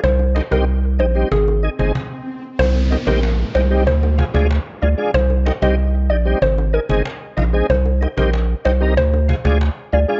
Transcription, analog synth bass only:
X:1
M:4/4
L:1/16
Q:1/4=94
K:Cm
V:1 name="Analog synth bass" clef=bass
C,,3 C,,3 B,,,2 A,,,3 G,,, z4 | C,,3 B,,,3 C,,2 D,,3 D,,2 z D,, z | C,,3 C,,3 B,,,2 A,,,3 G,,, z2 B,,,2 | C,,3 B,,,3 C,,2 D,,3 D,,2 z D,, z |]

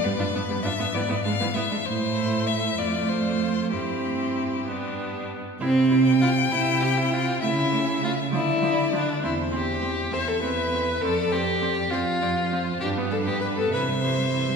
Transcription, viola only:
X:1
M:6/8
L:1/16
Q:3/8=66
K:C
V:1 name="Viola"
G, D B, G, D B, E, B, ^G, E, B, G, | A,6 A,6 | C6 B,4- B, z | E2 E2 E2 E2 E2 E2 |
A,2 A,2 A,2 F,2 F,2 F,2 | C2 C2 C2 C2 C2 C2 | C2 C2 C2 C2 C2 C2 | D B, D B, D B, E, G, E, G, E, G, |]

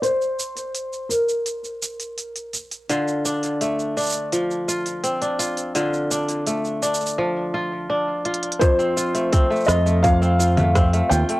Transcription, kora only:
X:1
M:4/4
L:1/16
Q:1/4=84
K:F
V:1 name="Kora"
z16 | [D,F]2 D2 A,2 D2 F,2 F2 C D F2 | [D,F]2 D2 A,2 D2 F,2 F2 D2 F2 | F,, C F A, C A, F A, F,, C F A, C A, F A, |]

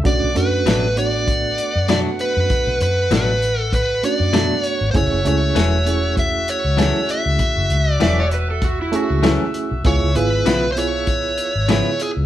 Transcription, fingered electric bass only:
X:1
M:4/4
L:1/16
Q:"Swing 16ths" 1/4=98
K:F#m
V:1 name="Fingered electric bass" clef=bass
B,,, B,,, F,,2 A,,,6- A,,, F,,2 z2 F,, | z B,,, F,,2 A,,,6- A,,, F,,2 z2 G,,, | F,,, F,,, C,,2 E,,,6- E,,, C,,2 z2 C,, | z F,,, C,,2 E,,,6- E,,, C,,2 z2 B,,, |
C,, C,, G,,,2 B,,,6- B,,, G,,,2 z2 C,, |]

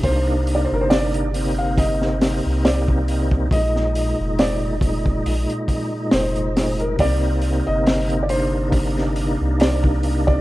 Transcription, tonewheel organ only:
X:1
M:4/4
L:1/8
Q:"Swing 16ths" 1/4=69
K:Cm
V:1 name="Tonewheel organ"
[C,B,DE]3 [C,B,CE]4- [C,B,CE] | [B,,A,E]3 [B,,A,E]4- [B,,A,E] | [C,B,CE]3 [C,B,DE]4- [C,B,DE] |]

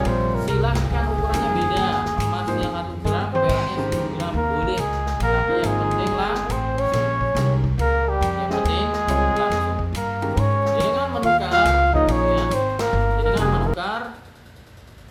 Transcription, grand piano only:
X:1
M:4/4
L:1/8
Q:"Swing" 1/4=140
K:Ebmix
V:1 name="Grand piano"
[C,G,FBd]2 z4 [E,A,DGB] z | z3 [F,B,EAc] z4 | z [D,E,A,GB]3 z4 | z [F,B,EAc]3 z4 |
z2 [E,A,DGB] z4 [A,DGce] | z2 [G,CFBd] z4 [E,A,DGB] | z6 z [F,B,EAd]- | [F,B,EAd]2 z4 [E,A,DGB] z |]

